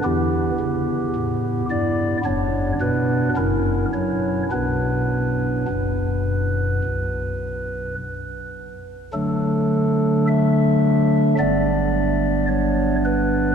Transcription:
<<
  \new Staff \with { instrumentName = "Pipe organ" } { \time 4/4 \key b \minor \tempo 4 = 53 g'4. d''8 cis''8 b'8 ais'8 cis''8 | b'2. r4 | \key d \major a'4 e''4 d''4 cis''8 b'8 | }
  \new Staff \with { instrumentName = "Pipe organ" } { \clef bass \time 4/4 \key b \minor << { <b e'>2 <b d'>4 <cis' e'>4 | r1 | \key d \major <d fis a d'>2 <g, g b d'>2 | } \\ { <e, e>8 cis8 a,8 g,8 <fis,, fis,>8 b,8 <fis,, fis,>8 fis8 | <b,, b, b d'>4 <fis,, fis,>4 b,,4 r4 | r2 g,,2 | } >> }
>>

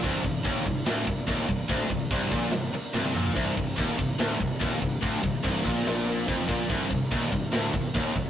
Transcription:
<<
  \new Staff \with { instrumentName = "String section" } { \time 4/4 \key c \minor \tempo 4 = 144 << { <c g ees'>1~ | <c g ees'>1~ | <c g ees'>1~ | <c g ees'>1~ |
<c g ees'>1 | } \\ { d'1~ | d'1 | c'1~ | c'1~ |
c'1 | } >> }
  \new Staff \with { instrumentName = "Distorted electric guitar" } { \clef bass \time 4/4 \key c \minor c,8 c,8 ees,8 c,8 d,8 c,8 ees,8 c,8 | d,8 c,8 c,8 bes,8 c,8 r8 c,8 bes,8 | c,8 c,8 ees,8 c,8 d,8 c,8 ees,8 c,8 | d,8 c,8 c,8 bes,8 bes,4 f,8 bes,8 |
c,8 c,8 ees,8 c,8 d,8 c,8 ees,8 c,8 | }
  \new Staff \with { instrumentName = "Distorted electric guitar" } { \clef bass \time 4/4 \key c \minor c,8 c,8 ees,8 c,8 d,8 c,8 ees,8 c,8 | d,8 c,8 c,8 bes,8 c,8 r8 c,8 bes,8 | c,8 c,8 ees,8 c,8 d,8 c,8 ees,8 c,8 | d,8 c,8 c,8 bes,8 bes,4 f,8 bes,8 |
c,8 c,8 ees,8 c,8 d,8 c,8 ees,8 c,8 | }
  \new Staff \with { instrumentName = "Distorted electric guitar" } { \clef bass \time 4/4 \key c \minor c,8 c,8 ees,8 c,8 d,8 c,8 ees,8 c,8 | d,8 c,8 c,8 bes,8 c,8 r8 c,8 bes,8 | c,8 c,8 ees,8 c,8 d,8 c,8 ees,8 c,8 | d,8 c,8 c,8 bes,8 bes,4 f,8 bes,8 |
c,8 c,8 ees,8 c,8 d,8 c,8 ees,8 c,8 | }
  \new Staff \with { instrumentName = "Fingered electric bass" } { \clef bass \time 4/4 \key c \minor c,,8 c,,8 ees,,8 c,,8 d,,8 c,,8 ees,,8 c,,8 | d,,8 c,,8 c,,8 bes,,8 c,,8 r8 c,,8 bes,,8 | c,,8 c,,8 ees,,8 c,,8 d,,8 c,,8 ees,,8 c,,8 | d,,8 c,,8 c,,8 bes,,8 bes,,4 f,,8 bes,,8 |
c,,8 c,,8 ees,,8 c,,8 d,,8 c,,8 ees,,8 c,,8 | }
  \new DrumStaff \with { instrumentName = "Drums" } \drummode { \time 4/4 <cymc bd>8 <cymc bd>8 <cymc bd>8 <cymc bd>8 <cymc sn>8 <cymc bd>8 <cymc bd>8 <cymc bd>8 | <cymc bd>8 <cymc bd>8 <cymc bd>8 <cymc bd>8 <cymc sn>8 cymc8 sn16 tommh16 toml16 tomfh16 | <cymc bd>8 <cymc bd>8 <cymc bd>8 <cymc bd>8 <cymc sn>8 <cymc bd>8 <cymc bd>8 <cymc bd>8 | <cymc bd>8 <cymc bd>8 <cymc bd>8 <cymc bd>8 <cymc sn>8 cymc8 <cymc bd>8 <cymc bd>8 |
<cymc bd>8 <cymc bd>8 <cymc bd>8 <cymc bd>8 <cymc sn>8 <cymc bd>8 <cymc bd>8 <cymc bd>8 | }
>>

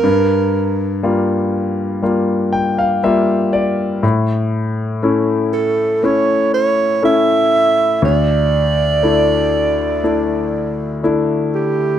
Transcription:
<<
  \new Staff \with { instrumentName = "Alto saxophone" } { \time 4/4 \key g \dorian \tempo 4 = 60 bes'4 r2. | r4. a'8 cis''8 cis''8 e''4 | d''2. r8 g'8 | }
  \new Staff \with { instrumentName = "Grand piano" } { \time 4/4 \key g \dorian r2 r8 g''16 f''16 e''8 d''8 | r1 | r1 | }
  \new Staff \with { instrumentName = "Grand piano" } { \time 4/4 \key g \dorian g,4 <g bes f'>4 <g bes f'>4 <g bes f'>4 | a,4 <a cis' e'>4 <a cis' e'>4 <a cis' e'>4 | d,4 <a d' e'>4 <a d' e'>4 <a d' e'>4 | }
>>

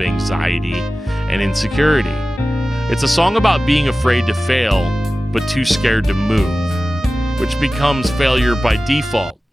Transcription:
<<
  \new Staff \with { instrumentName = "Trumpet" } { \time 7/8 \key bes \mixolydian \tempo 4 = 90 aes'8 r8 c''8 bes'8 c''8 aes'4 | bes'4. c''4 d''8. r16 | c''8 r8 ees''8 c''8 d''8 ees''4 | c''4 ees''8 d''8 ees''8 f''4 | }
  \new Staff \with { instrumentName = "Clean electric guitar" } { \time 7/8 \key bes \mixolydian f'4 ees'4 d'8 c'8 d'8 | c'8 d'8 d'8 c'8 d'8 f'8 f'8 | f'4 ees'4 d'8 c'8 d8 | c'8 d'8 d8 c'8 d8 f'8 f'8 | }
  \new Staff \with { instrumentName = "Tine electric piano" } { \time 7/8 \key bes \mixolydian <aes c' ees'>2.~ <aes c' ees'>8 | <bes c' d'>2.~ <bes c' d'>8 | <ees aes c'>2.~ <ees aes c'>8 | <d bes c'>2.~ <d bes c'>8 | }
  \new Staff \with { instrumentName = "Picked electric bass" } { \clef bass \time 7/8 \key bes \mixolydian aes,,4. aes,,4 aes,,4 | bes,,4. bes,,4 f,4 | aes,,4. aes,,4 f,4 | bes,,4. bes,,4 g,,4 | }
  \new DrumStaff \with { instrumentName = "Drums" } \drummode { \time 7/8 r4. r4 r4 | r4. r4 r4 | <hh bd>8 hh8 hh8 <hh sn>8 <hh bd>8 <hh bd sn>8 hh8 | <hh bd>8 hh8 hh8 <hh sn>8 <hh bd>8 <hh bd>8 hh8 | }
>>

